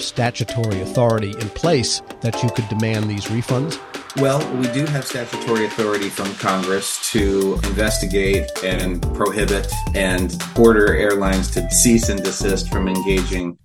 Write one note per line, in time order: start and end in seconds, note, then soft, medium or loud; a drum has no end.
0.00 6.72 G4 medium
0.00 6.72 G5 medium
0.00 open hi-hat loud
0.00 riser medium
0.18 snare soft
0.26 kick medium
0.41 closed hi-hat medium
0.49 0.78 E5 medium
0.49 snare soft
0.49 open hi-hat medium
0.64 cross-stick medium
0.64 closed hi-hat medium
0.72 0.91 G3 medium
0.72 0.91 B3 medium
0.72 0.91 D4 medium
0.72 0.91 E4 medium
0.72 0.91 F#4 medium
0.72 kick medium
0.72 snare soft
0.72 closed hi-hat medium
0.95 1.04 D5 medium
0.95 open hi-hat loud
1.10 1.15 D5 medium
1.10 closed hi-hat medium
1.18 1.28 A4 medium
1.18 kick medium
1.33 1.38 A4 medium
1.33 closed hi-hat soft
1.41 cross-stick medium
1.41 snare medium
1.41 open hi-hat loud
1.56 cross-stick medium
1.64 1.83 A#3 medium
1.64 1.83 D4 medium
1.64 1.83 F4 medium
1.64 1.83 G4 medium
1.64 1.83 A4 medium
1.64 kick medium
1.64 snare medium
1.64 closed hi-hat medium
1.87 open hi-hat medium
2.10 kick medium
2.25 closed hi-hat medium
2.33 2.52 F4 medium
2.33 2.52 A4 medium
2.33 2.52 C5 medium
2.33 2.52 D5 medium
2.33 2.52 E5 medium
2.33 2.80 A5 loud
2.33 snare medium
2.33 open hi-hat medium
2.48 cross-stick medium
2.48 closed hi-hat medium
2.57 kick medium
2.57 snare medium
2.57 closed hi-hat medium
2.71 cross-stick soft
2.80 open hi-hat loud
2.94 snare medium
2.94 closed hi-hat medium
3.03 kick medium
3.18 closed hi-hat soft
3.26 cross-stick medium
3.26 snare medium
3.26 open hi-hat loud
3.49 3.68 C4 medium
3.49 3.68 E4 medium
3.49 3.68 G4 medium
3.49 3.68 A4 medium
3.49 3.68 B4 medium
3.49 kick loud
3.49 snare medium
3.49 closed hi-hat medium
3.72 snare medium
3.72 open hi-hat medium
3.95 kick medium
3.95 snare medium
4.10 closed hi-hat medium
4.18 4.47 E5 medium
4.18 snare medium
4.18 open hi-hat medium
4.33 closed hi-hat medium
4.41 4.60 G3 medium
4.41 4.60 B3 medium
4.41 4.60 D4 medium
4.41 4.60 E4 medium
4.41 4.60 F#4 loud
4.41 kick loud
4.41 snare medium
4.41 closed hi-hat medium
4.64 4.74 D5 medium
4.64 snare medium
4.64 open hi-hat loud
4.79 4.84 D5 medium
4.79 closed hi-hat medium
4.87 kick loud
4.87 snare medium
5.02 closed hi-hat soft
5.10 snare medium
5.10 open hi-hat loud
5.33 5.52 A#3 medium
5.33 5.52 D4 medium
5.33 5.52 F4 medium
5.33 5.52 G4 medium
5.33 5.52 A4 medium
5.33 5.45 A#5 medium
5.33 kick loud
5.33 snare medium
5.33 closed hi-hat medium
5.48 5.54 A#5 medium
5.48 snare medium
5.57 5.66 A#5 medium
5.57 snare medium
5.57 open hi-hat medium
5.71 snare medium
5.80 kick loud
5.80 snare loud
5.95 snare medium
5.95 closed hi-hat medium
6.03 snare medium
6.03 open hi-hat medium
6.18 snare medium
6.18 closed hi-hat medium
6.26 kick medium
6.26 snare loud
6.26 closed hi-hat medium
6.41 snare medium
6.49 6.72 D6 medium
6.49 snare loud
6.49 open hi-hat loud
6.64 snare medium
6.64 closed hi-hat medium
7.18 7.30 A1 loud
7.18 7.37 C4 medium
7.18 7.37 E4 medium
7.18 7.37 G4 medium
7.18 13.40 G4 medium
7.18 7.37 A4 medium
7.18 7.37 B4 medium
7.18 13.40 G5 medium
7.18 kick loud
7.18 closed hi-hat medium
7.18 crash loud
7.18 shaker medium
7.41 cross-stick medium
7.41 open hi-hat loud
7.41 shaker medium
7.56 7.85 A1 loud
7.56 shaker soft
7.64 clap loud
7.64 shaker soft
7.79 closed hi-hat medium
7.79 shaker soft
7.87 8.20 E1 loud
7.87 8.16 E5 loud
7.87 open hi-hat loud
7.87 shaker medium
8.02 cross-stick soft
8.02 closed hi-hat medium
8.02 high conga medium
8.02 shaker soft
8.11 closed hi-hat medium
8.11 shaker medium
8.25 8.32 E1 medium
8.25 shaker soft
8.34 8.43 D5 medium
8.34 kick loud
8.34 open hi-hat loud
8.34 shaker medium
8.48 8.54 D5 medium
8.48 closed hi-hat medium
8.48 shaker soft
8.56 8.66 A4 medium
8.56 clap loud
8.56 shaker medium
8.71 9.00 E1 medium
8.71 8.87 G3 medium
8.71 8.87 B3 medium
8.71 8.87 D4 medium
8.71 8.87 E4 medium
8.71 8.87 F#4 medium
8.71 8.77 A4 medium
8.71 closed hi-hat medium
8.71 shaker soft
8.80 open hi-hat loud
8.80 high conga medium
8.80 shaker medium
8.94 shaker soft
9.03 9.14 G1 loud
9.03 9.21 A#3 medium
9.03 9.21 D4 medium
9.03 9.21 F4 medium
9.03 9.21 G4 medium
9.03 9.21 A4 medium
9.03 kick loud
9.03 closed hi-hat medium
9.03 shaker medium
9.26 cross-stick medium
9.26 open hi-hat loud
9.26 shaker medium
9.40 9.69 G1 loud
9.40 shaker soft
9.49 clap loud
9.49 shaker medium
9.64 closed hi-hat medium
9.64 shaker soft
9.72 10.05 D1 medium
9.72 10.18 A5 loud
9.72 open hi-hat loud
9.72 shaker loud
9.87 kick loud
9.87 cross-stick soft
9.87 closed hi-hat medium
9.87 high conga medium
9.87 shaker soft
9.95 closed hi-hat medium
9.95 shaker medium
10.10 10.16 D1 medium
10.10 shaker soft
10.18 kick medium
10.18 open hi-hat loud
10.18 shaker loud
10.33 closed hi-hat medium
10.33 high conga medium
10.33 shaker soft
10.41 clap loud
10.41 shaker medium
10.56 10.84 D1 medium
10.56 10.71 F4 medium
10.56 10.71 A4 medium
10.56 10.71 C5 medium
10.56 10.71 D5 medium
10.56 10.71 E5 medium
10.56 closed hi-hat soft
10.56 shaker soft
10.64 open hi-hat loud
10.64 shaker medium
10.80 shaker soft
10.87 10.99 A1 loud
10.87 11.06 C4 medium
10.87 11.06 E4 medium
10.87 11.06 G4 medium
10.87 11.06 A4 medium
10.87 11.06 B4 medium
10.87 kick loud
10.87 closed hi-hat medium
10.87 shaker medium
11.10 cross-stick medium
11.10 open hi-hat loud
11.10 shaker medium
11.25 11.54 A1 loud
11.25 shaker soft
11.33 clap loud
11.33 shaker medium
11.48 closed hi-hat medium
11.48 shaker soft
11.57 11.89 E1 loud
11.57 11.86 E5 loud
11.57 open hi-hat loud
11.57 shaker medium
11.71 cross-stick soft
11.71 closed hi-hat medium
11.71 high conga medium
11.71 shaker soft
11.80 closed hi-hat medium
11.80 shaker medium
11.94 12.01 E1 medium
11.94 shaker soft
12.03 12.12 D5 medium
12.03 kick loud
12.03 open hi-hat loud
12.03 shaker medium
12.18 12.23 D5 medium
12.18 closed hi-hat medium
12.18 shaker soft
12.26 clap loud
12.26 shaker medium
12.40 12.69 E1 medium
12.40 12.56 G3 medium
12.40 12.56 B3 medium
12.40 12.56 D4 medium
12.40 12.56 E4 medium
12.40 12.56 F#4 medium
12.40 closed hi-hat medium
12.40 shaker soft
12.49 open hi-hat loud
12.49 high conga medium
12.49 shaker loud
12.64 shaker soft
12.72 12.84 G1 loud
12.72 12.91 A#3 medium
12.72 12.91 D4 medium
12.72 12.91 F4 medium
12.72 12.91 G4 medium
12.72 12.91 A4 medium
12.72 12.84 A#5 medium
12.72 kick loud
12.72 closed hi-hat medium
12.72 shaker medium
12.87 12.92 A#5 medium
12.95 13.05 A#5 medium
12.95 cross-stick medium
12.95 open hi-hat medium
12.95 shaker loud
13.10 13.38 G1 loud
13.10 shaker soft
13.18 clap loud
13.18 shaker medium
13.33 closed hi-hat medium
13.33 shaker soft